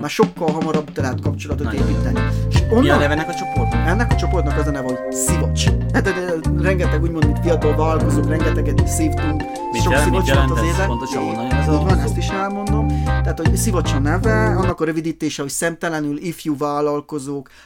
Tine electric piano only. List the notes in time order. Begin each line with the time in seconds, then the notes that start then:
1.74 D3 C4
1.78 A4 C5
4.86 C4
4.90 G4 C5
7.23 D5 F5 A#5
7.46 C5 D#5 G5
7.63 A4 C5
7.86 G4 A#4
7.98 C4 D4
8.03 F4 C5
11.10 C4 G4
11.16 C5
14.21 C4 F4
14.27 D4 C5